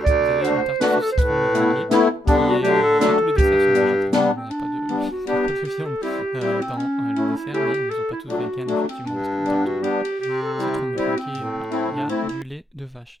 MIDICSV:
0, 0, Header, 1, 5, 480
1, 0, Start_track
1, 0, Key_signature, 1, "major"
1, 0, Tempo, 369914
1, 74, Time_signature, 3, 2, 24, 8
1, 5354, Tempo, 379507
1, 15843, End_track
2, 0, Start_track
2, 0, Title_t, "Clarinet"
2, 0, Program_c, 0, 71
2, 49, Note_on_c, 0, 74, 85
2, 546, Note_on_c, 0, 72, 80
2, 566, Note_off_c, 0, 74, 0
2, 1043, Note_on_c, 0, 71, 76
2, 1062, Note_off_c, 0, 72, 0
2, 1311, Note_on_c, 0, 69, 85
2, 1331, Note_off_c, 0, 71, 0
2, 1441, Note_off_c, 0, 69, 0
2, 1450, Note_on_c, 0, 72, 65
2, 1541, Note_on_c, 0, 71, 81
2, 1560, Note_off_c, 0, 72, 0
2, 2481, Note_off_c, 0, 71, 0
2, 2959, Note_on_c, 0, 62, 80
2, 3072, Note_off_c, 0, 62, 0
2, 3215, Note_on_c, 0, 66, 83
2, 3399, Note_off_c, 0, 66, 0
2, 3407, Note_on_c, 0, 67, 83
2, 3653, Note_off_c, 0, 67, 0
2, 3663, Note_on_c, 0, 69, 89
2, 3875, Note_off_c, 0, 69, 0
2, 3888, Note_on_c, 0, 69, 89
2, 4366, Note_on_c, 0, 67, 87
2, 4385, Note_off_c, 0, 69, 0
2, 5344, Note_off_c, 0, 67, 0
2, 5615, Note_on_c, 0, 60, 55
2, 5828, Note_on_c, 0, 62, 51
2, 5847, Note_off_c, 0, 60, 0
2, 6577, Note_off_c, 0, 62, 0
2, 6596, Note_on_c, 0, 66, 56
2, 6789, Note_off_c, 0, 66, 0
2, 6796, Note_on_c, 0, 67, 68
2, 7244, Note_off_c, 0, 67, 0
2, 7282, Note_on_c, 0, 67, 54
2, 7541, Note_on_c, 0, 69, 59
2, 7560, Note_off_c, 0, 67, 0
2, 7751, Note_on_c, 0, 67, 57
2, 7770, Note_off_c, 0, 69, 0
2, 8224, Note_off_c, 0, 67, 0
2, 8232, Note_on_c, 0, 67, 63
2, 8498, Note_on_c, 0, 60, 58
2, 8517, Note_off_c, 0, 67, 0
2, 8702, Note_on_c, 0, 61, 60
2, 8721, Note_off_c, 0, 60, 0
2, 9444, Note_on_c, 0, 64, 63
2, 9463, Note_off_c, 0, 61, 0
2, 9653, Note_off_c, 0, 64, 0
2, 9661, Note_on_c, 0, 67, 70
2, 10126, Note_on_c, 0, 69, 64
2, 10145, Note_off_c, 0, 67, 0
2, 10393, Note_off_c, 0, 69, 0
2, 10406, Note_on_c, 0, 64, 59
2, 10504, Note_off_c, 0, 64, 0
2, 10603, Note_on_c, 0, 66, 57
2, 11315, Note_off_c, 0, 66, 0
2, 11373, Note_on_c, 0, 60, 55
2, 11594, Note_on_c, 0, 62, 68
2, 11613, Note_off_c, 0, 60, 0
2, 12354, Note_on_c, 0, 66, 66
2, 12373, Note_off_c, 0, 62, 0
2, 12567, Note_on_c, 0, 67, 69
2, 12586, Note_off_c, 0, 66, 0
2, 13029, Note_off_c, 0, 67, 0
2, 13036, Note_on_c, 0, 67, 66
2, 13309, Note_on_c, 0, 69, 65
2, 13328, Note_off_c, 0, 67, 0
2, 13448, Note_off_c, 0, 69, 0
2, 13453, Note_on_c, 0, 69, 46
2, 13558, Note_on_c, 0, 67, 61
2, 13577, Note_off_c, 0, 69, 0
2, 14007, Note_off_c, 0, 67, 0
2, 14014, Note_on_c, 0, 67, 65
2, 14271, Note_on_c, 0, 60, 65
2, 14290, Note_off_c, 0, 67, 0
2, 14863, Note_off_c, 0, 60, 0
2, 15206, Note_on_c, 0, 62, 61
2, 15427, Note_on_c, 0, 64, 68
2, 15446, Note_off_c, 0, 62, 0
2, 15665, Note_off_c, 0, 64, 0
2, 15673, Note_on_c, 0, 64, 64
2, 15843, Note_off_c, 0, 64, 0
2, 15843, End_track
3, 0, Start_track
3, 0, Title_t, "Accordion"
3, 0, Program_c, 1, 21
3, 555, Note_on_c, 1, 57, 52
3, 559, Note_on_c, 1, 62, 45
3, 562, Note_on_c, 1, 66, 52
3, 789, Note_off_c, 1, 57, 0
3, 792, Note_off_c, 1, 62, 0
3, 793, Note_off_c, 1, 66, 0
3, 1041, Note_on_c, 1, 57, 62
3, 1043, Note_on_c, 1, 62, 60
3, 1051, Note_on_c, 1, 66, 70
3, 1272, Note_off_c, 1, 57, 0
3, 1274, Note_off_c, 1, 62, 0
3, 1278, Note_off_c, 1, 66, 0
3, 1989, Note_on_c, 1, 57, 53
3, 1994, Note_on_c, 1, 59, 44
3, 1997, Note_on_c, 1, 64, 58
3, 2223, Note_off_c, 1, 57, 0
3, 2225, Note_off_c, 1, 59, 0
3, 2227, Note_off_c, 1, 64, 0
3, 2466, Note_on_c, 1, 57, 81
3, 2466, Note_on_c, 1, 59, 66
3, 2475, Note_on_c, 1, 64, 96
3, 2698, Note_off_c, 1, 57, 0
3, 2698, Note_off_c, 1, 59, 0
3, 2703, Note_off_c, 1, 64, 0
3, 2937, Note_on_c, 1, 55, 67
3, 2941, Note_on_c, 1, 59, 60
3, 2948, Note_on_c, 1, 62, 73
3, 3328, Note_off_c, 1, 55, 0
3, 3330, Note_off_c, 1, 59, 0
3, 3334, Note_off_c, 1, 62, 0
3, 3398, Note_on_c, 1, 54, 54
3, 3399, Note_on_c, 1, 57, 55
3, 3404, Note_on_c, 1, 62, 55
3, 3641, Note_off_c, 1, 54, 0
3, 3642, Note_off_c, 1, 57, 0
3, 3645, Note_off_c, 1, 62, 0
3, 3882, Note_on_c, 1, 54, 67
3, 3886, Note_on_c, 1, 57, 57
3, 3888, Note_on_c, 1, 62, 75
3, 4126, Note_off_c, 1, 54, 0
3, 4128, Note_off_c, 1, 57, 0
3, 4129, Note_off_c, 1, 62, 0
3, 4845, Note_on_c, 1, 55, 54
3, 4851, Note_on_c, 1, 59, 46
3, 4862, Note_on_c, 1, 62, 55
3, 5091, Note_off_c, 1, 55, 0
3, 5094, Note_off_c, 1, 59, 0
3, 5100, Note_off_c, 1, 62, 0
3, 5348, Note_on_c, 1, 59, 63
3, 5352, Note_on_c, 1, 55, 66
3, 5356, Note_on_c, 1, 62, 76
3, 5585, Note_off_c, 1, 59, 0
3, 5587, Note_off_c, 1, 55, 0
3, 5589, Note_off_c, 1, 62, 0
3, 6328, Note_on_c, 1, 59, 40
3, 6329, Note_on_c, 1, 55, 38
3, 6338, Note_on_c, 1, 62, 43
3, 6559, Note_off_c, 1, 59, 0
3, 6560, Note_off_c, 1, 55, 0
3, 6564, Note_off_c, 1, 62, 0
3, 6790, Note_on_c, 1, 55, 49
3, 6798, Note_on_c, 1, 59, 44
3, 6803, Note_on_c, 1, 62, 54
3, 7029, Note_off_c, 1, 55, 0
3, 7033, Note_off_c, 1, 59, 0
3, 7036, Note_off_c, 1, 62, 0
3, 7747, Note_on_c, 1, 55, 40
3, 7761, Note_on_c, 1, 60, 38
3, 7763, Note_on_c, 1, 64, 44
3, 7987, Note_off_c, 1, 55, 0
3, 7995, Note_off_c, 1, 60, 0
3, 7995, Note_off_c, 1, 64, 0
3, 8244, Note_on_c, 1, 55, 48
3, 8257, Note_on_c, 1, 60, 40
3, 8260, Note_on_c, 1, 64, 51
3, 8475, Note_off_c, 1, 55, 0
3, 8481, Note_off_c, 1, 60, 0
3, 8482, Note_off_c, 1, 64, 0
3, 9197, Note_on_c, 1, 57, 41
3, 9197, Note_on_c, 1, 64, 48
3, 9200, Note_on_c, 1, 61, 37
3, 9425, Note_off_c, 1, 57, 0
3, 9425, Note_off_c, 1, 64, 0
3, 9426, Note_off_c, 1, 61, 0
3, 9653, Note_on_c, 1, 57, 52
3, 9665, Note_on_c, 1, 61, 47
3, 9665, Note_on_c, 1, 64, 57
3, 9891, Note_off_c, 1, 57, 0
3, 9897, Note_off_c, 1, 61, 0
3, 9897, Note_off_c, 1, 64, 0
3, 10604, Note_on_c, 1, 54, 36
3, 10606, Note_on_c, 1, 57, 34
3, 10611, Note_on_c, 1, 62, 44
3, 10849, Note_off_c, 1, 54, 0
3, 10850, Note_off_c, 1, 57, 0
3, 10852, Note_off_c, 1, 62, 0
3, 11086, Note_on_c, 1, 54, 47
3, 11097, Note_on_c, 1, 57, 43
3, 11098, Note_on_c, 1, 62, 54
3, 11337, Note_off_c, 1, 54, 0
3, 11342, Note_off_c, 1, 57, 0
3, 11342, Note_off_c, 1, 62, 0
3, 12090, Note_on_c, 1, 55, 40
3, 12095, Note_on_c, 1, 62, 45
3, 12096, Note_on_c, 1, 59, 37
3, 12324, Note_off_c, 1, 55, 0
3, 12327, Note_off_c, 1, 59, 0
3, 12327, Note_off_c, 1, 62, 0
3, 12547, Note_on_c, 1, 55, 49
3, 12550, Note_on_c, 1, 59, 44
3, 12562, Note_on_c, 1, 62, 54
3, 12795, Note_off_c, 1, 55, 0
3, 12796, Note_off_c, 1, 59, 0
3, 12802, Note_off_c, 1, 62, 0
3, 13518, Note_on_c, 1, 55, 46
3, 13528, Note_on_c, 1, 60, 38
3, 13530, Note_on_c, 1, 64, 47
3, 13756, Note_off_c, 1, 55, 0
3, 13762, Note_off_c, 1, 60, 0
3, 13762, Note_off_c, 1, 64, 0
3, 13993, Note_on_c, 1, 55, 56
3, 13995, Note_on_c, 1, 60, 44
3, 14002, Note_on_c, 1, 64, 57
3, 14232, Note_off_c, 1, 55, 0
3, 14233, Note_off_c, 1, 60, 0
3, 14236, Note_off_c, 1, 64, 0
3, 14941, Note_on_c, 1, 57, 46
3, 14947, Note_on_c, 1, 60, 43
3, 14958, Note_on_c, 1, 64, 57
3, 15180, Note_off_c, 1, 57, 0
3, 15183, Note_off_c, 1, 60, 0
3, 15189, Note_off_c, 1, 64, 0
3, 15423, Note_on_c, 1, 57, 47
3, 15428, Note_on_c, 1, 60, 45
3, 15433, Note_on_c, 1, 64, 53
3, 15660, Note_off_c, 1, 57, 0
3, 15662, Note_off_c, 1, 60, 0
3, 15665, Note_off_c, 1, 64, 0
3, 15843, End_track
4, 0, Start_track
4, 0, Title_t, "Baritone saxophone"
4, 0, Program_c, 2, 67
4, 84, Note_on_c, 2, 38, 78
4, 799, Note_off_c, 2, 38, 0
4, 1531, Note_on_c, 2, 45, 86
4, 2453, Note_off_c, 2, 45, 0
4, 2952, Note_on_c, 2, 50, 87
4, 3258, Note_off_c, 2, 50, 0
4, 3433, Note_on_c, 2, 50, 97
4, 4055, Note_off_c, 2, 50, 0
4, 4381, Note_on_c, 2, 43, 78
4, 5334, Note_off_c, 2, 43, 0
4, 11601, Note_on_c, 2, 43, 67
4, 12546, Note_off_c, 2, 43, 0
4, 13048, Note_on_c, 2, 48, 68
4, 13979, Note_off_c, 2, 48, 0
4, 14481, Note_on_c, 2, 45, 66
4, 15410, Note_off_c, 2, 45, 0
4, 15843, End_track
5, 0, Start_track
5, 0, Title_t, "Drums"
5, 84, Note_on_c, 9, 36, 67
5, 92, Note_on_c, 9, 42, 38
5, 214, Note_off_c, 9, 36, 0
5, 222, Note_off_c, 9, 42, 0
5, 576, Note_on_c, 9, 42, 39
5, 705, Note_off_c, 9, 42, 0
5, 1052, Note_on_c, 9, 38, 59
5, 1052, Note_on_c, 9, 42, 42
5, 1182, Note_off_c, 9, 38, 0
5, 1182, Note_off_c, 9, 42, 0
5, 1527, Note_on_c, 9, 36, 69
5, 1537, Note_on_c, 9, 42, 40
5, 1657, Note_off_c, 9, 36, 0
5, 1667, Note_off_c, 9, 42, 0
5, 2009, Note_on_c, 9, 42, 39
5, 2139, Note_off_c, 9, 42, 0
5, 2481, Note_on_c, 9, 38, 60
5, 2481, Note_on_c, 9, 42, 47
5, 2611, Note_off_c, 9, 38, 0
5, 2611, Note_off_c, 9, 42, 0
5, 2951, Note_on_c, 9, 36, 69
5, 2955, Note_on_c, 9, 42, 43
5, 3081, Note_off_c, 9, 36, 0
5, 3085, Note_off_c, 9, 42, 0
5, 3433, Note_on_c, 9, 42, 36
5, 3562, Note_off_c, 9, 42, 0
5, 3908, Note_on_c, 9, 38, 54
5, 3908, Note_on_c, 9, 42, 49
5, 4038, Note_off_c, 9, 38, 0
5, 4038, Note_off_c, 9, 42, 0
5, 4388, Note_on_c, 9, 36, 75
5, 4392, Note_on_c, 9, 42, 40
5, 4518, Note_off_c, 9, 36, 0
5, 4522, Note_off_c, 9, 42, 0
5, 4866, Note_on_c, 9, 42, 38
5, 4996, Note_off_c, 9, 42, 0
5, 5358, Note_on_c, 9, 38, 62
5, 5358, Note_on_c, 9, 42, 42
5, 5484, Note_off_c, 9, 38, 0
5, 5484, Note_off_c, 9, 42, 0
5, 5837, Note_on_c, 9, 51, 28
5, 5964, Note_off_c, 9, 51, 0
5, 6318, Note_on_c, 9, 51, 30
5, 6445, Note_off_c, 9, 51, 0
5, 6800, Note_on_c, 9, 51, 34
5, 6927, Note_off_c, 9, 51, 0
5, 7065, Note_on_c, 9, 51, 31
5, 7192, Note_off_c, 9, 51, 0
5, 7282, Note_on_c, 9, 51, 29
5, 7409, Note_off_c, 9, 51, 0
5, 7758, Note_on_c, 9, 51, 29
5, 7885, Note_off_c, 9, 51, 0
5, 8246, Note_on_c, 9, 51, 36
5, 8373, Note_off_c, 9, 51, 0
5, 8506, Note_on_c, 9, 51, 31
5, 8633, Note_off_c, 9, 51, 0
5, 8736, Note_on_c, 9, 51, 26
5, 8863, Note_off_c, 9, 51, 0
5, 9195, Note_on_c, 9, 51, 31
5, 9321, Note_off_c, 9, 51, 0
5, 9675, Note_on_c, 9, 51, 34
5, 9802, Note_off_c, 9, 51, 0
5, 9927, Note_on_c, 9, 51, 29
5, 10054, Note_off_c, 9, 51, 0
5, 10143, Note_on_c, 9, 51, 24
5, 10270, Note_off_c, 9, 51, 0
5, 10633, Note_on_c, 9, 51, 28
5, 10759, Note_off_c, 9, 51, 0
5, 11118, Note_on_c, 9, 51, 34
5, 11245, Note_off_c, 9, 51, 0
5, 11380, Note_on_c, 9, 51, 31
5, 11506, Note_off_c, 9, 51, 0
5, 11609, Note_on_c, 9, 51, 28
5, 11735, Note_off_c, 9, 51, 0
5, 12095, Note_on_c, 9, 51, 29
5, 12222, Note_off_c, 9, 51, 0
5, 12580, Note_on_c, 9, 51, 37
5, 12706, Note_off_c, 9, 51, 0
5, 12845, Note_on_c, 9, 51, 36
5, 12972, Note_off_c, 9, 51, 0
5, 13077, Note_on_c, 9, 51, 31
5, 13204, Note_off_c, 9, 51, 0
5, 13543, Note_on_c, 9, 51, 28
5, 13669, Note_off_c, 9, 51, 0
5, 14018, Note_on_c, 9, 51, 34
5, 14144, Note_off_c, 9, 51, 0
5, 14270, Note_on_c, 9, 51, 29
5, 14397, Note_off_c, 9, 51, 0
5, 14489, Note_on_c, 9, 51, 30
5, 14615, Note_off_c, 9, 51, 0
5, 14953, Note_on_c, 9, 51, 29
5, 15080, Note_off_c, 9, 51, 0
5, 15431, Note_on_c, 9, 51, 36
5, 15557, Note_off_c, 9, 51, 0
5, 15680, Note_on_c, 9, 51, 33
5, 15806, Note_off_c, 9, 51, 0
5, 15843, End_track
0, 0, End_of_file